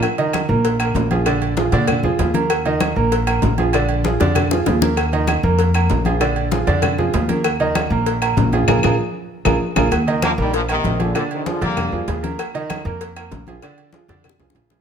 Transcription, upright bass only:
X:1
M:4/4
L:1/8
Q:1/4=194
K:Bbmix
V:1 name="Upright bass" clef=bass
z3 B,,,3 B,,,2- | B,,,3 B,,2 F,, E,,2- | E,,3 B,,,3 B,,,2- | B,,,3 F,,3 E,,2- |
E,,3 F,,3 B,,,2- | B,,,3 F,,3 E,,2- | E,,3 B,,,3 B,,,2 | B,,, B,,, z3 B,,, z B,,, |
E,,3 B,,,3 B,,,2 | z3 F,,2 F,, E,,2 | z3 F,,3 B,,,2 | z3 F,,2 C,, B,,,2 |]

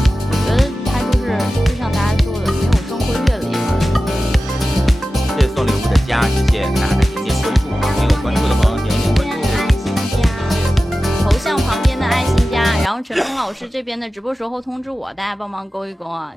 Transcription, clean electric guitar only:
X:1
M:4/4
L:1/16
Q:"Swing 16ths" 1/4=112
K:Cdor
V:1 name="Clean electric guitar"
z16 | z16 | C c z3 c C C z2 c F C, z A, G | C c z3 c C C z2 c F C, z A, G |
G, G z3 G G, G, z2 G C G,, z E c | F f z3 f F F z2 f C F A F, f |]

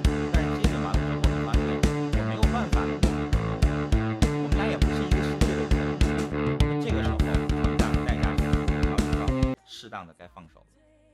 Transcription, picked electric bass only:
X:1
M:4/4
L:1/8
Q:1/4=101
K:none
V:1 name="Picked electric bass" clef=bass
D,, D,, D,, D,, D,, D,, D, A,, | D,, D,, D,, A,,, D,, A,, D, D,, | D,, D,, D,, D,, D,, D,, D, A,, | D,, D,, D,, D,, D,, D,, D,, C, |]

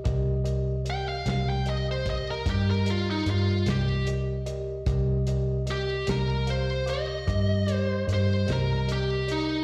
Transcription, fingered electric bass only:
X:1
M:12/8
L:1/8
Q:3/8=50
K:Cm
V:1 name="Fingered electric bass" clef=bass
C,,3 C,,3 G,,2 G,, C,,3 | C,,3 C,,3 G,,2 G,, C,,3 |]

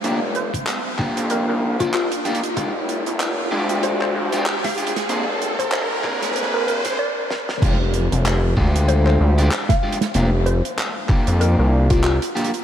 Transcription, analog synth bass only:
X:1
M:4/4
L:1/16
Q:"Swing 16ths" 1/4=95
K:Fdor
V:1 name="Analog synth bass" clef=bass
F,,,3 z4 F,,2 C,,4 z3 | F,,,3 F,,,3 D,,4 D,,2 z4 | F,,,3 F,,,2 F,,,4 F,,,3 z4 | F,,,3 F,,,3 D,,4 D,,2 z4 |
F,,,3 z4 F,,2 C,,4 z3 |]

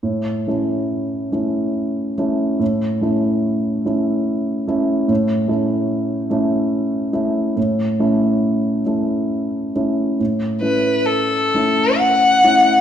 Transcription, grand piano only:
X:1
M:3/4
L:1/8
Q:1/4=70
K:A
V:1 name="Grand piano"
A,, [A,CE]2 [A,CE]2 [A,CE] | A,, [A,CE]2 [A,CE]2 [A,CE] | A,, [A,CE]2 [A,CE]2 [A,CE] | A,, [A,CE]2 [A,CE]2 [A,CE] |
A,, [A,CE]2 [A,CE]2 [A,CE] |]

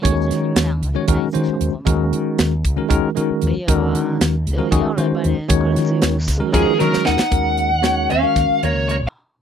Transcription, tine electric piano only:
X:1
M:7/8
L:1/16
Q:1/4=116
K:Ebdor
V:1 name="Tine electric piano"
[E,A,DGd]4- [E,A,DGd] z2 [E,A,DGd] [E,A,DGB] z [E,A,DGc]3 z | [E,A,DGB]4- [E,A,DGB] z2 [E,A,DGB] [E,A,DGB] z [E,A,DGB]3 z | [E,A,DGB]4- [E,A,DGB] z2 [E,A,DGB] [E,A,DGA] z [E,A,DGc]3 z | [E,A,DGd]4- [E,A,DGd] z2 [E,A,DGB] [E,A,DGB] z [E,A,DGB]3 z |
[E,A,DGB]3 z [E,A,DGd]2 z [E,A,DGB]6 z |]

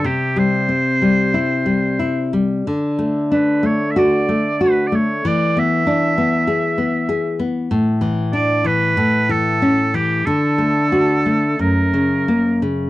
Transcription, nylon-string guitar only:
X:1
M:4/4
L:1/8
Q:1/4=93
K:D
V:1 name="Nylon-string guitar"
=C, G, =C G, E G, E G, | D, A, D A, F A, F A, | E, B, D B, ^G B, G B, | A,, E, D E, A,, E, C E, |
D, A, F A, F,, C, ^A, C, |]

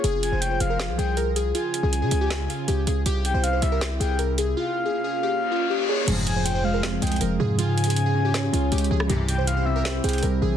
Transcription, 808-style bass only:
X:1
M:4/4
L:1/16
Q:1/4=159
K:Fm
V:1 name="808-style bass" clef=bass
F,,,3 F,,,3 F,,,3 C,, C,,6 | z3 C,,2 D, D,,4 z2 D,,2 D,,2 | C,,3 C,,3 C,,4 C,,6 | z16 |
F,,,8- F,,,2 C,,2 F,,,2 A,,2- | A,,8- A,,2 D,,2 D,,2 D,,2 | C,,8- C,,2 C,,2 C,,2 B,,,2 |]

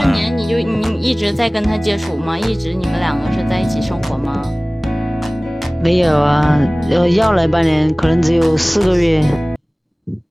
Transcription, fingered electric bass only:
X:1
M:4/4
L:1/16
Q:1/4=75
K:E
V:1 name="Fingered electric bass" clef=bass
E,,4 E,,4 E,,4 B,,,2 A,,,2 | A,,,3 A,,,3 A,,,2 A,,,4 E,,,2 F,,,2 | E,,,4 E,,,4 E,,,4 G,,,2 A,,,2 |]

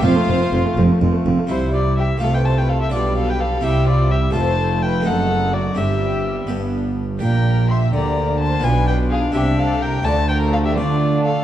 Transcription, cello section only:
X:1
M:6/8
L:1/8
Q:3/8=84
K:F
V:1 name="Cello section" clef=bass
F,, F,, F,, F,, F,, F,, | [K:C] C,3 C,3 | B,,3 C,3 | F,,3 ^F,,3 |
G,,3 G,,3 | [K:Gdor] B,,3 D,3 | =B,,3 C,3 | D,3 D3 |]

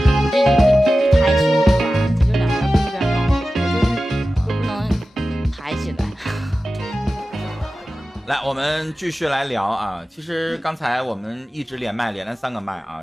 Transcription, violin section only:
X:1
M:4/4
L:1/16
Q:1/4=111
K:Ab
V:1 name="Violin section"
[Aa]6 z2 [Bb]6 z2 | z2 [Aa] [Gg]3 [Ff]2 [Dd] [Ee] [Ff]4 z2 | z16 | z2 [Bb] [Aa]3 [_G_g]2 [Ee] [Ff] [Gg]4 z2 |
z16 |]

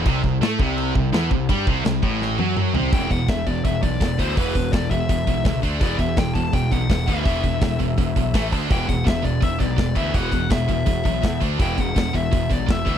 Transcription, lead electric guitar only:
X:1
M:4/4
L:1/8
Q:1/4=166
K:Em
V:1 name="Lead electric guitar"
z8 | z8 | g f e d e d2 c | B2 d e4 z |
d e g a g f2 e- | e6- e z | g f e d e d2 e | f2 e e4 z |
g f2 e2 d e2 |]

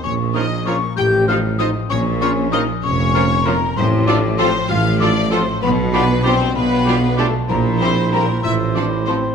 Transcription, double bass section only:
X:1
M:6/8
L:1/8
Q:3/8=64
K:Bbdor
V:1 name="Double bass section" clef=bass
B,,,3 =A,,,3 | B,,,3 F,,,3 | [K:Flyd] A,,,3 A,,,3 | B,,,3 B,,,3 |
_B,,,3 A,,,3 |]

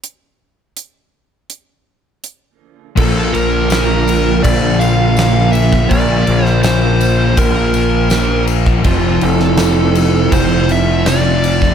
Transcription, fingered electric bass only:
X:1
M:4/4
L:1/8
Q:1/4=82
K:Bblyd
V:1 name="Fingered electric bass" clef=bass
z8 | B,,, B,,,3 B,,,4 | B,,, B,,,3 B,,,4 | F,,, F,,,3 F,,,4 |]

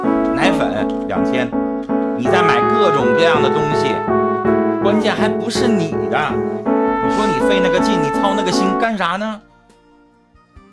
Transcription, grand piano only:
X:1
M:6/8
L:1/8
Q:3/8=54
K:A
V:1 name="Grand piano"
[A,B,C] [A,B,C] [A,B,C] [A,B,C] [A,B,C] [A,B,C] | [A,,G,A,F] [A,,G,A,F] [A,,G,A,F] [A,,G,A,F] [A,,G,A,F] [A,,G,A,F] | [A,,G,A,F] [A,,G,A,F] [A,,G,A,F] [A,,G,A,F] [A,,G,A,F] [A,,G,A,F] | [A,B,C] [A,B,C] [A,B,C] [A,B,C] [A,B,C] [A,B,C] |]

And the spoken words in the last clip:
奶粉两千，你再买各种各样的东西，关键还不是你的，你说你费那个劲，你操那个心干啥呢？